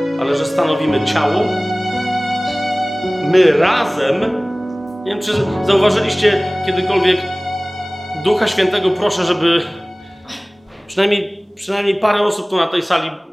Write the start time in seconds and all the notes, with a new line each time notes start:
Already playing: A2 E3 C#4 E4 B4
0.31 D5
0.38 C#5
0.88 G#2 F#5
1.40 F#3
1.93 B3
2.47 D4
3.03 F#3
3.61 D4
4.20 B3
5.33 F#2
5.38 C#3
5.42 A3
5.47 E4 F#5
5.51 F#4
5.55 C#5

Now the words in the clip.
ale że stanowimy ciało. My razem nie wiem, czy zauważyliście kiedykolwiek Ducha Świętego, proszę, żeby przynajmniej, przynajmniej parę osób tu na tej sali,